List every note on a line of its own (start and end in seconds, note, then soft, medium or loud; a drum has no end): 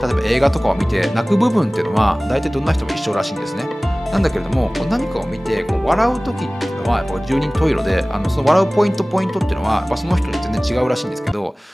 0.00 1.93 B2 medium
0.00 0.13 G3 loud
0.00 0.11 B3 medium
0.00 0.11 G4 medium
0.11 0.44 A1 loud
0.11 1.95 E3 medium
0.11 0.32 A3 medium
0.11 0.29 A4 loud
0.11 1.95 A4 loud
0.11 0.76 D6 loud
0.11 kick loud
0.11 closed hi-hat medium
0.34 0.56 A3 medium
0.34 1.00 E5 medium
0.34 open hi-hat medium
0.45 0.79 A1 loud
0.45 kick loud
0.45 cross-stick medium
0.57 1.02 A3 medium
0.57 closed hi-hat medium
0.80 1.93 A2 loud
0.80 1.97 B2 medium
0.80 1.69 C6 medium
0.80 kick loud
0.80 closed hi-hat medium
1.03 1.25 A3 loud
1.03 1.22 D5 medium
1.03 finger snap loud
1.03 snare loud
1.03 closed hi-hat medium
1.27 1.49 A3 medium
1.27 1.71 C5 medium
1.27 closed hi-hat medium
1.50 1.97 A3 medium
1.50 closed hi-hat medium
1.73 1.91 A4 medium
1.73 1.97 A4 medium
1.73 1.96 B5 medium
1.73 closed hi-hat medium
1.85 cross-stick loud
1.97 2.33 D2 loud
1.97 2.18 D3 medium
1.97 3.81 F3 medium
1.97 3.81 D4 medium
1.97 5.65 A4 loud
1.97 2.15 D5 medium
1.97 2.62 A5 loud
1.97 kick loud
1.97 closed hi-hat medium
2.19 2.42 D3 medium
2.19 2.86 F5 medium
2.19 open hi-hat medium
2.32 2.65 C2 loud
2.43 2.88 D3 medium
2.43 closed hi-hat medium
2.66 2.89 C2 loud
2.66 3.81 F3 medium
2.66 2.89 B5 medium
2.66 kick loud
2.66 closed hi-hat soft
2.78 closed hi-hat medium
2.90 3.12 D3 loud
2.90 3.08 F5 medium
2.90 3.12 C6 medium
2.90 finger snap loud
2.90 snare loud
2.90 closed hi-hat medium
3.13 3.35 D3 medium
3.13 3.31 D5 medium
3.13 3.79 D6 medium
3.13 closed hi-hat medium
3.25 closed hi-hat medium
3.36 3.83 D3 medium
3.36 3.54 B4 medium
3.36 closed hi-hat medium
3.59 3.83 E4 medium
3.59 3.78 A4 medium
3.59 closed hi-hat medium
3.71 cross-stick loud
3.83 4.16 F1 loud
3.83 4.05 F3 medium
3.83 5.67 F3 medium
3.83 5.67 C4 medium
3.83 5.67 E4 medium
3.83 4.01 F5 loud
3.83 4.49 C6 medium
3.83 kick loud
3.83 closed hi-hat medium
4.06 4.28 F3 medium
4.06 4.72 E5 medium
4.06 open hi-hat medium
4.18 4.51 F1 loud
4.18 kick loud
4.18 cross-stick medium
4.29 4.74 F3 medium
4.29 closed hi-hat medium
4.52 5.65 F1 loud
4.52 5.69 A3 medium
4.52 5.42 B5 medium
4.52 kick loud
4.52 closed hi-hat medium
4.75 4.97 F3 medium
4.75 4.94 D5 medium
4.75 finger snap loud
4.75 snare loud
4.75 closed hi-hat medium
4.99 5.21 F3 medium
4.99 5.43 C5 medium
4.99 closed hi-hat medium
5.22 5.69 F3 medium
5.22 closed hi-hat medium
5.45 5.69 F4 medium
5.45 5.64 A4 medium
5.45 5.68 A5 medium
5.45 closed hi-hat medium
5.57 cross-stick loud
5.69 6.28 G1 loud
5.69 9.37 B2 medium
5.69 7.53 D3 medium
5.69 5.91 G3 loud
5.69 7.53 F4 medium
5.69 7.53 G4 loud
5.69 5.87 G4 medium
5.69 6.35 G5 loud
5.69 kick loud
5.69 closed hi-hat loud
5.92 6.14 G3 medium
5.92 6.58 B4 medium
5.92 closed hi-hat medium
6.04 cross-stick medium
6.15 6.61 G3 medium
6.15 closed hi-hat medium
6.27 6.82 G2 loud
6.38 7.55 B3 medium
6.38 6.61 A5 medium
6.38 closed hi-hat medium
6.62 6.84 G3 medium
6.62 6.80 B4 medium
6.62 6.84 B5 loud
6.62 finger snap loud
6.62 snare loud
6.62 closed hi-hat medium
6.85 7.52 G1 loud
6.85 7.07 G3 medium
6.85 7.29 D5 medium
6.85 7.29 G5 medium
6.85 kick loud
6.85 closed hi-hat medium
7.08 7.55 G3 medium
7.08 closed hi-hat medium
7.32 7.55 G4 medium
7.32 7.50 B4 medium
7.32 7.54 A5 medium
7.32 closed hi-hat medium
7.43 cross-stick loud
7.55 7.88 A1 loud
7.55 9.39 E3 medium
7.55 7.76 A3 medium
7.55 7.73 A4 medium
7.55 9.39 A4 loud
7.55 8.21 D6 loud
7.55 kick loud
7.55 closed hi-hat medium
7.78 8.00 A3 medium
7.78 8.44 E5 medium
7.78 open hi-hat medium
7.90 8.23 A1 loud
7.90 kick loud
7.90 cross-stick medium
8.01 8.47 A3 medium
8.01 closed hi-hat medium
8.25 9.37 A2 loud
8.25 9.41 B2 medium
8.25 9.14 C6 medium
8.25 kick loud
8.25 closed hi-hat medium
8.48 8.70 A3 loud
8.48 8.66 D5 loud
8.48 finger snap loud
8.48 snare loud
8.48 closed hi-hat medium
8.71 8.93 A3 medium
8.71 9.15 C5 medium
8.71 closed hi-hat medium
8.94 9.41 A3 medium
8.94 closed hi-hat medium
9.17 9.36 A4 medium
9.17 9.41 A4 loud
9.17 9.40 B5 medium
9.17 closed hi-hat medium
9.29 cross-stick loud
9.41 9.77 D2 loud
9.41 9.62 D3 medium
9.41 11.25 F3 medium
9.41 11.25 D4 medium
9.41 11.25 A4 loud
9.41 9.59 D5 medium
9.41 10.07 A5 loud
9.41 kick loud
9.41 closed hi-hat medium
9.63 9.86 D3 medium
9.63 10.30 F5 medium
9.63 open hi-hat medium
9.76 10.09 C2 loud
9.87 10.32 D3 medium
9.87 closed hi-hat medium
10.11 10.55 C2 loud
10.11 11.25 F3 medium
10.11 10.33 B5 medium
10.11 kick loud
10.11 closed hi-hat soft
10.22 closed hi-hat medium
10.34 10.56 D3 loud
10.34 10.52 F5 medium
10.34 10.56 C6 medium
10.34 finger snap loud
10.34 snare loud
10.34 closed hi-hat medium
10.57 10.80 D2 loud
10.57 10.79 D3 medium
10.57 10.75 D5 medium
10.57 11.23 D6 medium
10.57 kick loud
10.57 closed hi-hat medium
10.69 closed hi-hat medium
10.80 11.27 D3 medium
10.80 10.99 B4 medium
11.03 11.27 E4 medium
11.03 11.22 A4 medium
11.27 11.32 F1 loud
11.27 11.32 F3 medium
11.27 11.32 F5 loud
11.27 11.32 C6 medium
11.27 kick loud
11.27 closed hi-hat loud